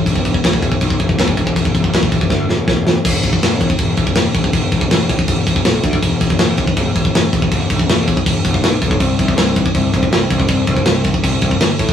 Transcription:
<<
  \new Staff \with { instrumentName = "Picked electric bass" } { \clef bass \time 4/4 \key c \major \tempo 4 = 161 e,,4 e,,4 b,,8 e,,8 e,,8 e,,8 | e,,8 e,,8 e,,8 e,,8 d,8 e,,8 e,,4 | \key e \minor e,,8 e,,8 e,,4 e,,8 e,,8 e,,8 e,,8 | e,,8 e,,8 e,,4 e,,8 e,,8 b,,8 d,8 |
e,,8 e,,8 e,,4 e,,8 e,,8 e,,8 e,,8 | e,,8 e,,8 e,,4 e,,8 e,,8 b,,8 b,,8 | c,8 c,8 c,4 c,8 c,8 c,8 c,8 | c,8 c,8 c,4 c,8 c,8 g,,8 a,8 | }
  \new DrumStaff \with { instrumentName = "Drums" } \drummode { \time 4/4 <cymc bd>16 bd16 <cymc bd>16 bd16 <cymc bd sn>16 bd16 <cymc bd>16 bd16 <cymc bd>16 bd16 <cymc bd>16 bd16 <cymc bd sn>16 bd16 <cymc bd>16 bd16 | <cymc bd>16 bd16 <cymc bd>16 bd16 <cymc bd sn>16 bd16 <cymc bd>16 bd16 <bd sn>8 sn8 <bd sn>8 sn8 | <cymc bd>8 <cymc bd>16 bd16 <cymc sn>8 <cymc bd>16 bd16 <cymc bd>8 <cymc bd>16 bd16 <cymc sn>8 <cymc bd>16 bd16 | <cymc bd>8 <cymc bd>16 bd16 <cymc sn>8 <cymc bd>16 bd16 <cymc bd>8 <cymc bd>16 bd16 <cymc sn>8 <cymc bd>16 bd16 |
<cymc bd>8 <cymc bd>16 bd16 <cymc sn>8 <cymc bd>16 bd16 <cymc bd>8 <cymc bd>16 bd16 <cymc sn>8 <cymc bd>16 bd16 | <cymc bd>8 <cymc bd>16 bd16 <cymc sn>8 <cymc bd>16 bd16 <cymc bd>8 <cymc bd>16 bd16 <cymc sn>8 <cymc bd>16 bd16 | <cymc bd>8 <cymc bd>16 bd16 <cymc sn>8 <cymc bd>16 bd16 <cymc bd>8 <cymc bd>16 bd16 <cymc sn>8 <cymc bd>16 bd16 | <cymc bd>8 <cymc bd>16 bd16 <cymc sn>8 <cymc bd>16 bd16 <cymc bd>8 <cymc bd>16 bd16 <cymc sn>8 <cymc bd>16 bd16 | }
>>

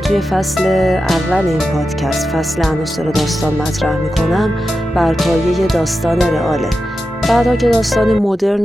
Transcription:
<<
  \new Staff \with { instrumentName = "Grand piano" } { \time 4/4 \key d \mixolydian \tempo 4 = 59 d''8 e''4 d''8 e''4 \tuplet 3/2 { r4 c''8~ } | c''4 d''4 c''4 \tuplet 3/2 { e''8. r16 c''8 } | }
  \new Staff \with { instrumentName = "Grand piano" } { \time 4/4 \key d \mixolydian d'8 a'8 d'8 a'8 d'4 a'4 | a8 e'8 a'8 e'8 a'4 e'4 | }
  \new Staff \with { instrumentName = "Tonewheel organ" } { \time 4/4 \key d \mixolydian e'1~ | e'1 | }
  \new Staff \with { instrumentName = "Tonewheel organ" } { \clef bass \time 4/4 \key d \mixolydian <d fis>1 | <c a>1 | }
  \new Staff \with { instrumentName = "Fingered electric bass" } { \clef bass \time 4/4 \key d \mixolydian d,8. c,8. d,4. a,,8 g,,8 | a,,8. c,8. a,,4. c,8 a,,8 | }
  \new DrumStaff \with { instrumentName = "Drums" } \drummode { \time 4/4 <hh bd>8 hh8 <hh sn>8 hh8 hh8 <hh bd>16 hh16 <hh sn>16 hh16 hh8 | <hh bd>8 hh8 <hh sn>8 <hh bd>8 <hh bd>8 <hh bd>16 hh16 <hh sn>8 hh8 | }
>>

